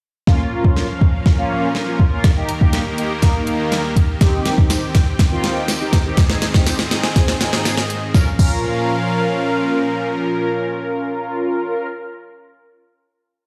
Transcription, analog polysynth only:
0.27 0.86 A#3 medium
0.27 0.86 C#4 medium
0.27 0.86 F4 loud
1.38 1.67 A#3 loud
1.38 1.68 C#4 medium
1.38 1.68 F4 loud
1.88 2.02 A#3 medium
1.88 2.02 C#4 medium
1.88 2.02 F4 medium
2.12 2.24 A#3 medium
2.12 2.24 C#4 medium
2.12 2.25 F4 loud
2.36 2.50 A#3 medium
2.36 2.51 D#4 medium
2.36 2.51 G4 medium
2.61 2.83 A#3 medium
2.61 2.83 D#4 medium
2.61 2.83 G4 loud
2.98 3.12 A#3 medium
2.98 3.12 D#4 medium
2.98 3.13 G4 loud
3.23 3.81 A#3 loud
3.23 3.82 D#4 medium
3.23 3.82 A#4 loud
4.21 4.80 D#3 loud
4.21 4.80 C4 medium
4.21 4.80 D#4 medium
4.21 4.80 G4 loud
5.32 5.61 D#3 loud
5.32 5.61 C4 medium
5.32 5.61 D#4 medium
5.32 5.61 F4 loud
5.81 5.95 D#3 medium
5.81 5.95 C4 medium
5.81 5.95 D#4 medium
5.81 5.95 G4 loud
6.05 6.18 D#3 medium
6.05 6.18 C4 medium
6.05 6.18 D#4 medium
6.05 6.18 G4 loud
6.30 6.44 C4 medium
6.30 6.44 D#4 medium
6.30 6.44 G#4 medium
6.54 6.77 C4 loud
6.54 6.77 D#4 medium
6.54 6.77 G4 loud
6.91 7.05 C4 medium
6.91 7.06 D#4 medium
6.91 7.06 G#4 loud
7.16 7.75 C4 loud
7.16 7.75 D#4 medium
7.16 7.75 G#4 loud
8.15 8.28 C#4 medium
8.15 8.28 F4 medium
8.15 8.28 A#4 medium
8.39 11.87 C#4 medium
8.39 11.87 F4 medium
8.39 11.87 A#4 medium

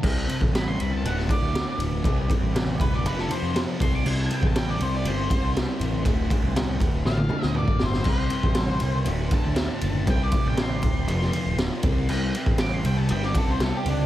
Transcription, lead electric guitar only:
0.56 0.67 B5 loud
0.67 0.81 C6 medium
0.81 0.93 B5 medium
0.93 1.04 A5 medium
1.07 1.18 F#5 medium
1.18 1.30 A5 medium
1.30 1.78 D5 loud
2.81 2.93 B4 medium
2.96 3.06 D5 medium
3.07 3.18 B4 medium
3.20 3.31 A4 medium
3.31 3.55 C5 loud
3.82 3.93 C6 loud
3.95 4.06 D6 loud
4.07 4.18 C6 medium
4.21 4.34 A5 medium
4.34 4.44 G5 medium
4.47 4.57 A5 medium
4.58 4.69 G5 loud
4.70 4.82 D5 loud
4.82 4.95 C5 medium
4.95 5.07 D5 loud
5.07 5.55 C5 loud
7.07 7.44 F5 loud
7.44 7.55 D#5 loud
7.57 7.81 D5 medium
7.84 8.07 C5 medium
8.09 9.06 C5 loud
9.34 10.06 A5 loud
10.10 10.21 G5 loud
10.23 10.46 D5 loud
10.47 10.59 G5 loud
10.62 11.58 C6 loud
12.61 12.74 D6 loud
12.74 12.85 C6 loud
12.86 12.98 G5 medium
12.98 13.10 A5 medium
13.12 13.23 G5 loud
13.25 13.36 D5 medium
13.38 13.51 A4 loud
13.51 13.62 C5 loud
13.64 13.77 A4 loud
13.77 13.87 G4 medium
13.89 14.05 D4 loud

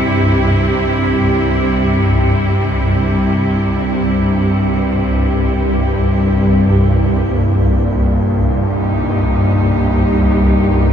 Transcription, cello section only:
0.00 7.31 C3 medium
0.00 7.31 G3 medium
0.00 7.31 E4 medium
0.00 7.30 G4 medium
7.31 10.93 A#2 medium
8.55 10.93 G4 medium
8.72 10.93 D#4 medium
8.77 10.93 G3 medium

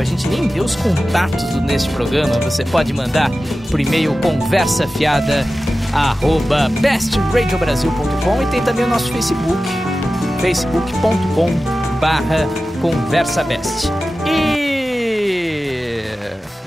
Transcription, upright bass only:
0.00 0.73 C2 medium
0.78 1.29 F2 loud
1.33 2.18 A#1 loud
2.23 2.74 F2 medium
2.78 3.62 A1 medium
3.68 4.19 D2 medium
4.22 5.07 G1 medium
5.13 5.64 D2 medium
5.68 6.52 G1 loud
6.58 7.09 D2 loud
7.13 7.97 G1 medium
8.03 8.54 B1 medium
8.57 9.42 C#2 medium
9.48 9.98 F#2 medium
10.02 10.87 B1 medium
10.93 11.44 F#2 medium
11.47 12.32 C2 medium
12.37 12.88 F2 medium
12.92 13.77 A#1 medium
13.83 14.34 F2 medium
14.38 14.55 A1 medium

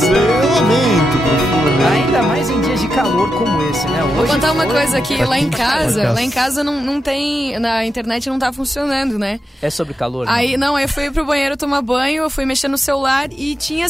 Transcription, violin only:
0.01 0.11 F#5 loud
0.15 0.25 D#6 medium
0.29 0.39 C#6 loud
0.42 0.53 E5 loud
0.56 0.66 D#6 medium
0.70 0.80 A#5 loud
0.83 0.94 D#5 loud
0.97 1.08 C#6 medium
1.11 1.21 D#5 loud
1.25 1.35 A#5 loud
1.38 1.49 D#6 medium
1.52 1.63 A#5 loud
1.66 1.77 F#5 loud
1.80 1.90 D#6 loud
1.94 2.04 C#6 medium
2.07 2.18 E5 loud
2.22 2.32 D#6 medium
2.35 2.46 A#5 medium
2.49 2.59 D#5 loud
2.62 2.73 C#6 medium
2.76 2.87 D#5 loud
2.90 3.01 A#5 loud
3.04 3.15 F#6 medium
3.18 3.28 C#6 medium
3.32 3.42 B5 loud
3.46 3.56 F#6 medium
3.59 3.69 D#6 medium
3.73 3.83 F#5 loud
3.87 3.97 F#6 medium
4.01 4.11 C#6 medium
4.14 4.25 D#5 loud
4.28 4.38 D#6 medium
4.42 4.52 D#5 medium
4.56 4.66 C#6 loud
4.69 4.80 F#6 medium
4.83 4.93 C#6 medium
4.97 5.07 B5 loud
5.10 5.21 F#6 medium
5.24 5.35 D#6 medium
5.38 5.48 F#5 loud
5.52 5.62 F#6 medium
5.65 5.76 C#6 medium
5.79 5.89 D#5 loud
5.92 6.03 D#6 medium
6.06 6.17 D#5 medium
6.20 6.31 C#6 loud
6.34 6.44 D#6 medium
6.48 6.58 B5 medium
6.61 6.72 G#5 loud
6.75 6.86 D#6 medium
6.89 7.00 C#6 loud
7.03 7.13 E5 loud
7.16 7.27 D#6 loud
7.30 7.41 B5 loud
7.44 7.54 D#5 loud
7.58 7.68 C#6 medium
7.71 7.82 D#5 loud
7.85 7.96 B5 loud
7.99 8.09 D#6 medium
8.13 8.23 B5 medium
8.26 8.37 G#5 loud
8.40 8.51 D#6 medium
8.54 8.65 C#6 medium
8.68 8.78 E5 loud
8.82 8.92 D#6 medium
8.96 9.06 B5 medium
9.10 9.20 D#5 medium
9.23 9.34 C#6 medium
9.37 9.47 D#5 medium
9.50 9.61 B5 loud

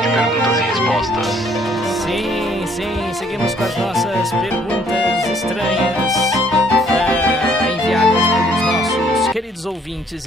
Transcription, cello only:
0.00 0.32 A#2 medium
0.36 0.69 A#2 medium
0.72 1.05 A#2 medium
1.09 1.85 A2 medium
1.84 2.25 G2 medium
2.23 3.00 F2 medium
3.01 3.09 F2 medium
3.39 3.47 A#2 medium
3.58 3.66 A#2 medium
3.76 3.84 A#2 medium
3.95 4.02 A#2 medium
4.14 4.21 A#2 medium
4.32 4.39 A#2 medium
4.50 4.58 D2 medium
4.69 4.76 D2 medium
4.87 4.95 D2 medium
5.06 5.13 D2 medium
5.24 5.32 D2 medium
5.42 5.49 D2 medium
5.61 5.68 C2 loud
5.78 5.86 C2 medium
5.96 6.04 C2 medium
6.15 6.22 C2 medium
6.33 6.40 C2 medium
6.51 6.58 C2 medium
6.70 6.77 D#2 loud
6.88 6.95 D#2 medium
7.07 7.14 D#2 medium
7.25 7.32 D#2 medium
7.42 7.50 D#2 medium
7.60 7.67 D#2 medium
7.79 8.90 F2 medium
8.88 9.32 D#2 medium

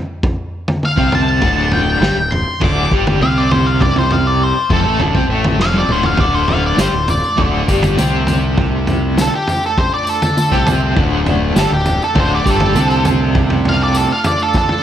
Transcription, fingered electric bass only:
0.97 1.39 C2 loud
1.42 1.98 D1 medium
2.01 2.15 G1 medium
2.15 2.44 D1 medium
2.62 2.89 D1 medium
2.92 3.19 G1 medium
3.21 4.51 C2 medium
4.70 4.84 F1 medium
4.85 4.99 A1 loud
5.00 5.14 D1 medium
5.15 5.28 C2 medium
5.29 5.57 A1 medium
5.58 5.87 F1 medium
5.88 6.17 D1 medium
6.18 6.74 D1 medium
6.78 6.92 G1 medium
6.93 7.21 D1 medium
7.38 7.66 D1 medium
7.68 7.96 G1 medium
7.98 9.28 C2 medium
10.52 10.93 C2 medium
10.96 11.52 D1 loud
11.56 11.70 G1 medium
11.71 11.99 D1 medium
12.16 12.43 D1 medium
12.46 12.73 G1 medium
12.75 14.05 C2 medium

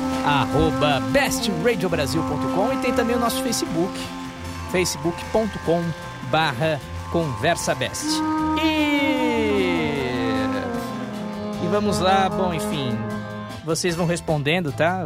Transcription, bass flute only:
0.00 1.42 C4 medium
1.40 1.72 A#3 medium
1.71 4.36 C4 medium
8.02 8.82 D#4 medium
8.80 9.52 D4 medium
9.51 9.79 C4 medium
9.78 10.12 A#3 medium
10.10 10.59 C4 medium
10.57 10.90 A#3 medium
10.89 13.56 G#3 medium

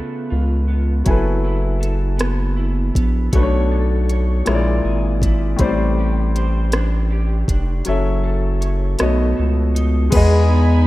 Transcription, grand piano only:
0.00 1.02 C#3 medium
0.00 1.02 A3 medium
0.00 1.04 F4 medium
0.00 1.05 B4 medium
0.00 1.03 E5 medium
1.04 3.28 F#3 medium
1.04 3.28 E4 medium
1.04 3.29 G#5 medium
1.09 3.30 A4 medium
1.09 3.31 B4 medium
3.33 4.46 B2 medium
3.33 4.46 A3 medium
3.33 4.47 D4 medium
3.33 3.41 B4 medium
3.43 4.47 C#5 medium
4.45 5.59 A#2 medium
4.45 5.59 G#3 medium
4.45 5.60 E4 medium
4.45 4.54 C#5 medium
4.55 5.61 D5 medium
5.56 7.80 A2 medium
5.56 7.81 G3 medium
5.56 7.82 C4 medium
5.61 7.83 C5 medium
5.61 7.83 D5 medium
7.85 8.99 F#3 medium
7.85 8.99 C#4 medium
7.85 9.00 A4 medium
7.85 9.00 E5 medium
8.99 10.12 B2 medium
8.99 10.12 A3 medium
8.99 10.13 C#5 medium
8.99 10.14 D#5 medium
10.10 10.87 G#3 medium
10.10 10.87 B3 medium
10.15 10.87 G#4 medium
10.15 10.87 D#5 medium

